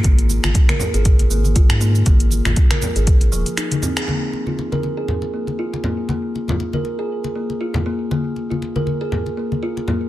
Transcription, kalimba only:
X:1
M:4/4
L:1/16
Q:"Swing 16ths" 1/4=119
K:Ab
V:1 name="Kalimba"
B, z2 F z B z A z2 B, z F z B, z | B, z2 F z B z A z2 F, z E z C A | B, z2 F z B z A z2 B, z F z B, z | B, z2 F z B z A z2 B, z F z B, z |
B, z2 F z B z A z2 B, z F z B, z |]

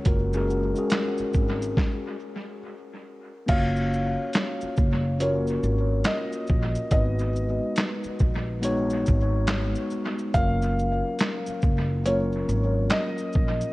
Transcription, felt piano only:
X:1
M:4/4
L:1/8
Q:"Swing 16ths" 1/4=70
K:F#
V:1 name="Felt piano"
f6 z2 | e4 c2 d2 | d6- d z | e4 c2 d2 |]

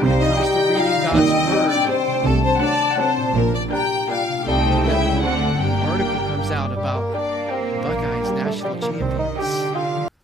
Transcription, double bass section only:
X:1
M:3/4
L:1/8
Q:1/4=161
K:Gm
V:1 name="Double bass section" clef=bass
C,,2 z4 | E,,2 z4 | C,,2 z4 | B,,,2 z4 |
C,,2 ^C,,2 D,,2 | G,,,4- G,,, z | G,,2 z4 | B,,,2 z4 |
C,,2 z4 |]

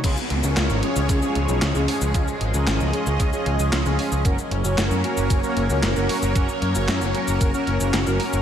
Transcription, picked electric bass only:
X:1
M:4/4
L:1/16
Q:1/4=114
K:C#mix
V:1 name="Picked electric bass" clef=bass
C,, z C,, C,, C,, G,,, z C,, C,, z C,, B,,, C,, C,, z C,, | C,, z G,,, C,, G,,, C,, z C,, C,, z C,, C,, C,, C,, z C,, | F,,, z F,,, F,,, F,,, F,, z F,,, F,,, z F,,, C,, F,,, F,,, z F,,, | F,,, z F,, F,,, F,, F,,, z F,,, F,,, z F,,, F,,, F,,, F,,, z F,,, |]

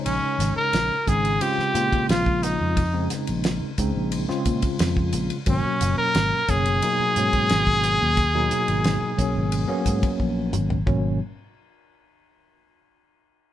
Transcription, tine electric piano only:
X:1
M:4/4
L:1/16
Q:1/4=89
K:G#dor
V:1 name="Tine electric piano"
[C,G,CD]4- [C,G,CD] z [C,G,^B,D]2 [C,G,B,E]2 [C,G,B,E]6 | z [C,G,^B,D]4- [C,G,B,D] [C,G,B,D]3 [C,G,B,E]6 z | [B,,F,A,C]4- [B,,F,A,C] z [B,,F,A,C]2 [B,,F,A,D]2 [B,,F,A,C]6 | z [B,,F,A,D]4- [B,,F,A,D] [B,,F,A,C]3 [F,A,B,C]6 z |
[B,,F,A,C]2 z12 z2 |]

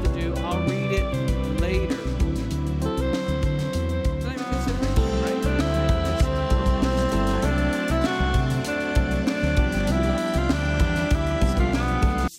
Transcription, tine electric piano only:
X:1
M:4/4
L:1/8
Q:1/4=98
K:C
V:1 name="Tine electric piano"
[G,CEB] [G,CEB]3 z3 [^F,CEAB]- | [^F,CEAB] [F,CEc]3 z4 | [G,A,CEA]3 z2 [G,A,CEA]2 [G,A,CEA] | [^F,A,CDA]3 z2 [F,A,CDA]2 [=F,G,B,DG]- |
[F,G,B,DG]2 z3 [F,G,B,DFG]2 [C,^F,A,DA] |]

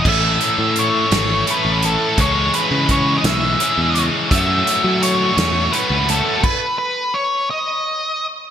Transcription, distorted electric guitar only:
X:1
M:6/8
L:1/8
Q:3/8=56
K:Alyd
V:1 name="Distorted electric guitar"
[E,A,C]3 [E,A,C]3 | [E,G,C]3 [E,G,C]3 | [F,A,C]3 [F,A,C]3 | z6 |]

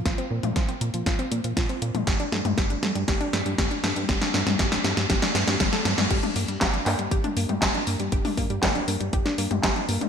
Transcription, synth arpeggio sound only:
X:1
M:4/4
L:1/16
Q:1/4=119
K:Gm
V:1 name="Synth arpeggio sound"
F C B, F, F C B, F, F C B, F, F C B, F, | G D A, G, G D A, G, G D A, G, G D A, G, | G D A, G, G D A, G, G D A, G G, A d d | G D B, G, G D B, G, G D B, G, G D B, G, |
G D B, G, G D B, G, G D B, G, G D B, G, |]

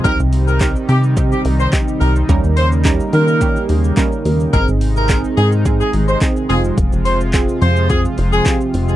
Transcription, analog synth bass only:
X:1
M:4/4
L:1/16
Q:1/4=107
K:Cm
V:1 name="Analog synth bass" clef=bass
C,, C,,4- C,, C,4 C,,2 z2 C,,2 | E,, E,,4- E,, E,4 E,,2 z2 E,,2 | A,,, A,,,4- A,,, A,,4 A,,,2 z2 F,,,2 | F,,, F,,,4- F,,, F,,4 F,,,2 z2 F,,,2 |]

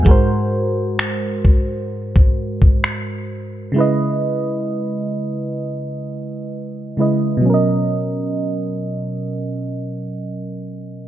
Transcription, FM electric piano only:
X:1
M:4/4
L:1/8
Q:"Swing 16ths" 1/4=65
K:B
V:1 name="FM electric piano"
[G,,G,FA^B]8 | [C,G,EBd]6- [C,G,EBd] [C,G,EBd] | [B,,F,CAd]8 |]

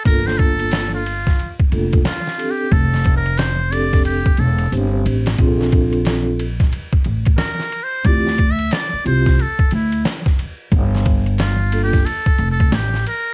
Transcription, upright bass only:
X:1
M:4/4
L:1/8
Q:"Swing 16ths" 1/4=90
K:Gdor
V:1 name="Upright bass" clef=bass
G,,,4 z F,,, z2 | F,,,4- F,,, E,,, G,,, A,,, | B,,,4 z A,,, z2 | D,,2 z C,, z D,, z2 |
G,,,4 z F,,, A,,, z |]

